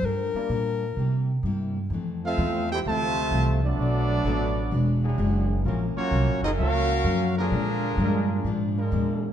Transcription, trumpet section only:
0, 0, Header, 1, 2, 480
1, 0, Start_track
1, 0, Tempo, 467290
1, 41, Time_signature, 4, 2, 24, 8
1, 9581, End_track
2, 0, Start_track
2, 0, Title_t, "Trumpet section"
2, 0, Program_c, 0, 61
2, 2324, Note_on_c, 0, 76, 91
2, 2329, Note_on_c, 0, 69, 96
2, 2331, Note_on_c, 0, 77, 112
2, 2332, Note_on_c, 0, 60, 95
2, 2750, Note_off_c, 0, 76, 0
2, 2752, Note_off_c, 0, 69, 0
2, 2753, Note_off_c, 0, 77, 0
2, 2754, Note_off_c, 0, 60, 0
2, 2796, Note_on_c, 0, 79, 104
2, 2804, Note_on_c, 0, 72, 85
2, 2805, Note_on_c, 0, 69, 97
2, 2806, Note_on_c, 0, 64, 97
2, 2862, Note_off_c, 0, 79, 0
2, 2868, Note_off_c, 0, 72, 0
2, 2869, Note_off_c, 0, 69, 0
2, 2870, Note_off_c, 0, 64, 0
2, 2952, Note_on_c, 0, 72, 104
2, 2957, Note_on_c, 0, 65, 112
2, 2961, Note_on_c, 0, 76, 111
2, 2961, Note_on_c, 0, 81, 125
2, 3692, Note_off_c, 0, 72, 0
2, 3695, Note_off_c, 0, 65, 0
2, 3696, Note_off_c, 0, 81, 0
2, 3697, Note_off_c, 0, 76, 0
2, 3754, Note_on_c, 0, 74, 99
2, 3755, Note_on_c, 0, 69, 86
2, 3758, Note_on_c, 0, 59, 91
2, 3759, Note_on_c, 0, 66, 90
2, 4821, Note_off_c, 0, 69, 0
2, 5136, Note_off_c, 0, 74, 0
2, 5138, Note_off_c, 0, 59, 0
2, 5138, Note_off_c, 0, 66, 0
2, 6124, Note_on_c, 0, 65, 90
2, 6126, Note_on_c, 0, 66, 94
2, 6131, Note_on_c, 0, 58, 94
2, 6132, Note_on_c, 0, 73, 107
2, 6568, Note_off_c, 0, 65, 0
2, 6569, Note_off_c, 0, 66, 0
2, 6572, Note_off_c, 0, 58, 0
2, 6572, Note_off_c, 0, 73, 0
2, 6607, Note_on_c, 0, 65, 98
2, 6607, Note_on_c, 0, 68, 93
2, 6608, Note_on_c, 0, 75, 106
2, 6610, Note_on_c, 0, 60, 97
2, 6679, Note_off_c, 0, 65, 0
2, 6679, Note_off_c, 0, 68, 0
2, 6680, Note_off_c, 0, 75, 0
2, 6682, Note_off_c, 0, 60, 0
2, 6771, Note_on_c, 0, 66, 109
2, 6773, Note_on_c, 0, 70, 113
2, 6774, Note_on_c, 0, 61, 105
2, 6774, Note_on_c, 0, 77, 127
2, 7521, Note_off_c, 0, 66, 0
2, 7522, Note_off_c, 0, 70, 0
2, 7523, Note_off_c, 0, 61, 0
2, 7523, Note_off_c, 0, 77, 0
2, 7575, Note_on_c, 0, 70, 105
2, 7578, Note_on_c, 0, 62, 88
2, 7584, Note_on_c, 0, 65, 91
2, 7586, Note_on_c, 0, 68, 92
2, 8965, Note_off_c, 0, 70, 0
2, 8967, Note_off_c, 0, 62, 0
2, 8970, Note_off_c, 0, 65, 0
2, 8971, Note_off_c, 0, 68, 0
2, 9581, End_track
0, 0, End_of_file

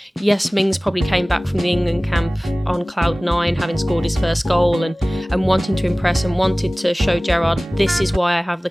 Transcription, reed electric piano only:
0, 0, Header, 1, 2, 480
1, 0, Start_track
1, 0, Tempo, 570885
1, 858, Time_signature, 7, 3, 24, 8
1, 6869, End_track
2, 0, Start_track
2, 0, Title_t, "Reed electric piano"
2, 0, Program_c, 0, 4
2, 844, Note_on_c, 0, 56, 69
2, 845, Note_on_c, 0, 61, 69
2, 852, Note_on_c, 0, 66, 66
2, 857, Note_on_c, 0, 70, 78
2, 1292, Note_off_c, 0, 56, 0
2, 1293, Note_off_c, 0, 61, 0
2, 1296, Note_off_c, 0, 66, 0
2, 1299, Note_off_c, 0, 70, 0
2, 1445, Note_on_c, 0, 56, 72
2, 1455, Note_on_c, 0, 61, 61
2, 1459, Note_on_c, 0, 66, 68
2, 1459, Note_on_c, 0, 73, 76
2, 1893, Note_off_c, 0, 56, 0
2, 1898, Note_off_c, 0, 61, 0
2, 1900, Note_off_c, 0, 66, 0
2, 1900, Note_off_c, 0, 73, 0
2, 2064, Note_on_c, 0, 56, 64
2, 2065, Note_on_c, 0, 61, 59
2, 2073, Note_on_c, 0, 66, 68
2, 2077, Note_on_c, 0, 73, 71
2, 2414, Note_off_c, 0, 56, 0
2, 2415, Note_off_c, 0, 61, 0
2, 2418, Note_off_c, 0, 66, 0
2, 2420, Note_off_c, 0, 73, 0
2, 2541, Note_on_c, 0, 61, 68
2, 2542, Note_on_c, 0, 56, 64
2, 2552, Note_on_c, 0, 66, 73
2, 2552, Note_on_c, 0, 72, 74
2, 2981, Note_off_c, 0, 56, 0
2, 2981, Note_off_c, 0, 61, 0
2, 2986, Note_off_c, 0, 66, 0
2, 2986, Note_off_c, 0, 72, 0
2, 3140, Note_on_c, 0, 56, 72
2, 3143, Note_on_c, 0, 61, 69
2, 3148, Note_on_c, 0, 66, 65
2, 3151, Note_on_c, 0, 70, 90
2, 3580, Note_off_c, 0, 56, 0
2, 3582, Note_off_c, 0, 61, 0
2, 3584, Note_off_c, 0, 66, 0
2, 3585, Note_off_c, 0, 70, 0
2, 3743, Note_on_c, 0, 56, 75
2, 3744, Note_on_c, 0, 66, 61
2, 3745, Note_on_c, 0, 61, 73
2, 3745, Note_on_c, 0, 80, 59
2, 3756, Note_on_c, 0, 70, 76
2, 3964, Note_off_c, 0, 80, 0
2, 3986, Note_on_c, 0, 73, 58
2, 4093, Note_off_c, 0, 56, 0
2, 4094, Note_off_c, 0, 61, 0
2, 4094, Note_off_c, 0, 66, 0
2, 4099, Note_off_c, 0, 70, 0
2, 4205, Note_off_c, 0, 73, 0
2, 4223, Note_on_c, 0, 61, 75
2, 4224, Note_on_c, 0, 56, 82
2, 4229, Note_on_c, 0, 66, 65
2, 4236, Note_on_c, 0, 70, 89
2, 4661, Note_off_c, 0, 56, 0
2, 4661, Note_off_c, 0, 61, 0
2, 4664, Note_off_c, 0, 66, 0
2, 4668, Note_off_c, 0, 70, 0
2, 4812, Note_on_c, 0, 61, 64
2, 4813, Note_on_c, 0, 56, 74
2, 4818, Note_on_c, 0, 66, 70
2, 4827, Note_on_c, 0, 73, 83
2, 5255, Note_off_c, 0, 56, 0
2, 5255, Note_off_c, 0, 61, 0
2, 5258, Note_off_c, 0, 66, 0
2, 5262, Note_off_c, 0, 73, 0
2, 5411, Note_on_c, 0, 56, 76
2, 5417, Note_on_c, 0, 61, 63
2, 5422, Note_on_c, 0, 66, 61
2, 5426, Note_on_c, 0, 70, 82
2, 5766, Note_off_c, 0, 56, 0
2, 5769, Note_off_c, 0, 61, 0
2, 5772, Note_off_c, 0, 66, 0
2, 5774, Note_off_c, 0, 70, 0
2, 5895, Note_on_c, 0, 56, 80
2, 5899, Note_on_c, 0, 61, 65
2, 5900, Note_on_c, 0, 66, 67
2, 5908, Note_on_c, 0, 70, 83
2, 6336, Note_off_c, 0, 56, 0
2, 6338, Note_off_c, 0, 61, 0
2, 6338, Note_off_c, 0, 66, 0
2, 6343, Note_off_c, 0, 70, 0
2, 6492, Note_on_c, 0, 56, 73
2, 6494, Note_on_c, 0, 61, 68
2, 6496, Note_on_c, 0, 66, 62
2, 6504, Note_on_c, 0, 70, 81
2, 6869, Note_off_c, 0, 56, 0
2, 6869, Note_off_c, 0, 61, 0
2, 6869, Note_off_c, 0, 66, 0
2, 6869, Note_off_c, 0, 70, 0
2, 6869, End_track
0, 0, End_of_file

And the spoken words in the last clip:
Yes, Mings probably came back from the England camp on cloud nine, having scored his first goal and and wanting to impress and wanted to show Gerrard this is why I have the